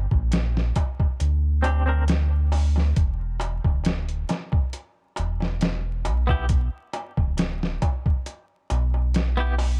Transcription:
0.11 A#1, kick, darbuka tek
0.32 snare, closed hi-hat, darbuka tek
0.57 snare
0.76 kick, closed hi-hat, darbuka tek
1.00 kick, darbuka tek
1.20 D2, closed hi-hat, darbuka tek
1.62 C4 D4 G4, closed hi-hat, darbuka tek
1.86 C4 D4 A#4, darbuka tek
2.08 snare, closed hi-hat, darbuka tek
2.52 open hi-hat, darbuka tek
2.76 snare, darbuka tek
2.96 E1, kick, closed hi-hat, darbuka tek
3.40 closed hi-hat, darbuka tek
3.64 D1, kick, darbuka tek
3.84 snare, closed hi-hat, darbuka tek
4.09 closed hi-hat
4.29 snare, closed hi-hat, darbuka tek
4.52 kick, darbuka tek
4.73 closed hi-hat, darbuka tek
5.16 E1, closed hi-hat, darbuka tek
5.41 snare, darbuka tek
5.61 snare, closed hi-hat, darbuka tek
6.05 B1, closed hi-hat, darbuka tek
6.27 B3 E4 G4, kick, darbuka tek
6.49 kick, closed hi-hat, darbuka tek
6.93 closed hi-hat, darbuka tek
7.17 D1, kick, darbuka tek
7.37 snare, closed hi-hat, darbuka tek
7.63 snare
7.82 kick, closed hi-hat, darbuka tek
8.06 kick, darbuka tek
8.26 closed hi-hat, darbuka tek
8.70 B1, closed hi-hat, darbuka tek
8.94 darbuka tek
9.14 snare, closed hi-hat, darbuka tek
9.37 B3 E4 G4
9.58 open hi-hat, darbuka tek

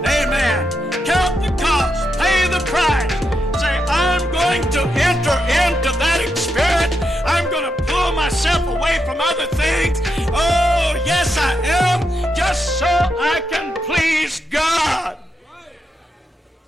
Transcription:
Already playing: D3 F3 F4
0.06 D1 A3 E5 F6, kick, closed hi-hat
0.28 D5
0.39 F2, closed hi-hat
0.49 C5
0.71 closed hi-hat
0.93 A#4, clap, closed hi-hat
1.15 D1 A4, kick, closed hi-hat
1.26 closed hi-hat
1.37 A1 G4
1.48 D1, kick
1.58 F4, closed hi-hat
1.70 D2
1.80 D1 E5 E6, kick, closed hi-hat
2.02 D5
2.13 closed hi-hat
2.23 C5
2.35 D2, cross-stick
2.45 closed hi-hat
2.53 closed hi-hat
2.60 D1, closed hi-hat
2.67 A#4, clap, closed hi-hat
2.89 A1 A4, kick
3.00 closed hi-hat
3.10 D1 G4, clap
3.22 D2, kick, closed hi-hat
3.32 D1 A4, kick, cross-stick
3.54 A#1 D3 F3 A#3 F4 E5 D6, kick, closed hi-hat
3.76 D5
3.87 closed hi-hat
3.98 C5
4.19 closed hi-hat
4.41 F3 A#4, clap, closed hi-hat
4.52 A#1
4.63 A#1 A4, kick, closed hi-hat
4.74 closed hi-hat
4.84 A#2 G4
4.96 A#2, kick
5.06 F4, closed hi-hat
5.28 A#1 E5 A#5, kick, closed hi-hat
5.50 D5
5.61 closed hi-hat
5.72 C5
5.83 cross-stick
5.93 closed hi-hat
6.15 A#4, snare, closed hi-hat
6.26 A#2, snare
6.36 A4, snare
6.42 A#1
6.48 snare, closed hi-hat
6.58 A#1 G4, snare
6.70 snare, closed hi-hat
6.80 A#1 A4, snare
6.92 snare
7.02 D1 E5, kick
7.24 F2 D5
7.45 C5
7.79 F1, kick
7.89 A#4, clap
8.11 A4
8.32 A1 G4
8.54 D1 F4, kick
8.75 E5
8.97 D2 D5
9.19 C5
9.31 cross-stick
9.52 A1, kick
9.63 A#4, clap
9.74 F1
9.84 A1 A4, kick
10.06 D1 G4, clap
10.18 D2, kick
10.28 D1 A4, kick, cross-stick
10.50 A#1 E5, kick
10.71 D5
10.94 C5
11.05 F3
11.15 A#1
11.26 A#1, kick
11.37 A#4, clap
11.59 A4
11.80 A#2 G4
12.02 A#1 F4, kick
12.24 E5
12.45 D5
12.67 C5
12.79 D2
12.89 A#1
13.00 A#1, kick
13.10 A#4
13.32 A4
13.54 G4, clap
13.76 A4, cross-stick
13.97 D1 E5, kick, closed hi-hat

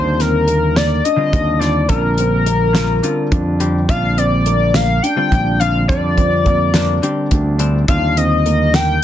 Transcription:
Already playing: D#2 D3 G3 C4 D4 F4 C5
0.19 C4 A#4, snare, closed hi-hat
0.47 A#3, closed hi-hat
0.76 A#3 D5, snare, closed hi-hat
1.04 D4 D#5, closed hi-hat
1.16 D3 G3 C4 F4
1.33 D#2 D4, kick, closed hi-hat
1.59 D3 G3 C4 F4 D5, snare, closed hi-hat
1.88 A#1 D3 G3 C4 D4 F4 A#4, kick, closed hi-hat
2.18 C4, closed hi-hat
2.46 A#3, closed hi-hat
2.73 D3 G3 A#3 C4 F4, snare, closed hi-hat
3.03 D3 G3 C4 D4 F4, closed hi-hat
3.32 F2 D4, kick, closed hi-hat
3.60 D3 G3 C4 G4, closed hi-hat
3.88 A#1 D3 G3 C4 D4 F4 F5, kick, closed hi-hat
4.18 C4 D5, closed hi-hat
4.46 A#3, closed hi-hat
4.74 A#3 F5, snare, closed hi-hat
5.02 D4 G5, closed hi-hat
5.16 D3 G3 C4 F4
5.32 A#1 D4, kick, closed hi-hat
5.60 D3 G3 C4 F4 F5, closed hi-hat
5.88 F2 D3 G3 C4 D4 F4 D5, kick, closed hi-hat
6.17 C4, kick, closed hi-hat
6.45 A#3, kick, closed hi-hat
6.74 D3 G3 A#3 C4 D4, snare, closed hi-hat
7.02 D3 G3 C4 D4 G4, closed hi-hat
7.31 D2 D4, kick, closed hi-hat
7.59 D3 G3 C4 D4, closed hi-hat
7.88 D#2 D3 G3 C4 D4 F4 F5, kick, closed hi-hat
8.17 C4 D#5, closed hi-hat
8.46 A#3, closed hi-hat
8.74 A#3 G5, snare, closed hi-hat

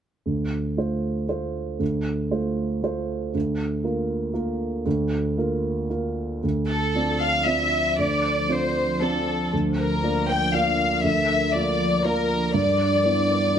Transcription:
0.26 D2
0.77 A3 F4 C5
1.29 A3 F4 C5
1.79 D2
2.31 A3 F4 C5
2.83 A3 F4 C5
3.34 D2
3.84 A#3 F4 A#4
4.34 A#3 F4 A#4
4.86 D2
5.38 A#3 F4 A#4
5.90 A#3 F4 A#4
6.42 D2 F3 D4 C5
6.69 A4
6.95 C4 F4 D5
7.19 F5
7.45 C4 F4 D5 E5
7.98 D2 D5
8.49 C4 F4 C5 D5
9.01 C4 F4 A4 D5
9.53 D2 A#4
9.78 A#4
10.03 A#3 F4 D5
10.28 G5
10.52 A#3 F4 D5 F5
11.03 D2 E5
11.53 A#3 F4 D5
12.04 A#3 F4 A#4 D5
12.54 G2 E3 D4 B4 D5
13.05 B3 E4 D5

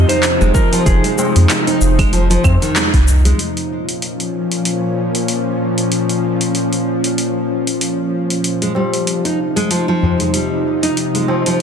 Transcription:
Already playing: C3 F3 D#4 D#5
0.09 D#4 C5, open hi-hat, shaker
0.23 clap, open hi-hat, shaker
0.41 F1 G#3, shaker
0.54 F3 A#4, kick, shaker
0.72 F3, open hi-hat, tabla na, tabla tin, shaker
0.86 F1 G#4, kick, open hi-hat, shaker
1.04 G#3, open hi-hat, shaker
1.18 G#3, tabla na, shaker
1.36 F2, open hi-hat, shaker
1.50 clap, open hi-hat, shaker
1.67 D#4, open hi-hat, tabla tin, shaker
1.81 F1, tabla na, shaker
1.99 G#3, kick, open hi-hat, claves, shaker
2.12 F1 F3, open hi-hat, tabla tin, shaker
2.30 F3, open hi-hat, tabla tin, shaker
2.44 F2 C3, kick, tabla na, tabla ge, claves, shaker
2.62 D#3, open hi-hat, shaker
2.76 G#3, clap, open hi-hat, shaker
2.94 C2, kick, open hi-hat, shaker
3.08 tabla ge, shaker
3.25 G#3, open hi-hat, shaker
3.39 A#2 F3 C#4, open hi-hat
3.57 open hi-hat
3.89 open hi-hat
4.02 open hi-hat
4.20 open hi-hat
4.52 open hi-hat
4.65 open hi-hat
5.15 open hi-hat
5.28 open hi-hat
5.78 open hi-hat
5.92 open hi-hat
6.09 open hi-hat
6.41 open hi-hat
6.55 open hi-hat
6.73 open hi-hat
7.04 open hi-hat
7.18 open hi-hat
7.67 open hi-hat
7.81 open hi-hat
8.30 open hi-hat
8.44 C3 D#4, open hi-hat
8.62 G#3, open hi-hat
8.75 G3, tabla na
8.94 open hi-hat
9.07 open hi-hat
9.25 D#4, open hi-hat
9.56 G#3, open hi-hat
9.70 F3, open hi-hat
9.88 F3
10.03 tabla tin, tabla ge
10.20 G#3, open hi-hat, tabla tin
10.33 G3, open hi-hat
10.52 tabla tin
10.83 D#4, open hi-hat
10.97 open hi-hat
11.15 G#3, open hi-hat
11.28 F3, tabla na, tabla tin
11.46 F3, open hi-hat, tabla tin

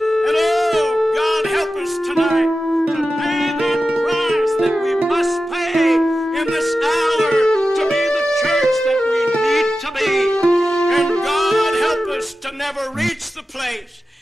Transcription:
Already playing: A4
0.73 A4
1.44 G4
1.73 G4
1.80 F4
2.15 E4
2.23 F4
2.29 E4
2.87 D4
2.94 D4
3.03 D4
3.10 D4
3.18 D4
3.26 D4
3.32 D4
3.40 D4
3.47 D4
3.59 A#4
3.68 A#4
3.74 A#4
3.81 A#4
3.89 A#4
3.96 A#4
4.12 A#4
4.29 A4
4.59 F4
4.66 G4
5.02 F4
5.11 G4
5.16 F4
5.74 E4
6.46 A#4
7.18 A4
7.27 A#4
7.32 A4
7.55 G4
7.83 E5
7.90 D5
8.45 D5
8.62 C5
8.92 C5
8.99 A#4
9.27 A#4
9.34 A4
10.00 A4
10.06 G4
10.43 F4
10.97 F4
11.09 A4
11.16 G4
11.51 A4
11.87 A#4
11.96 A4
12.04 G4
12.14 A4
12.97 A2

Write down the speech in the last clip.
And oh, God help us tonight to pay that price that we must pay in this hour to be the church that we need to be. And God help us to never reach the place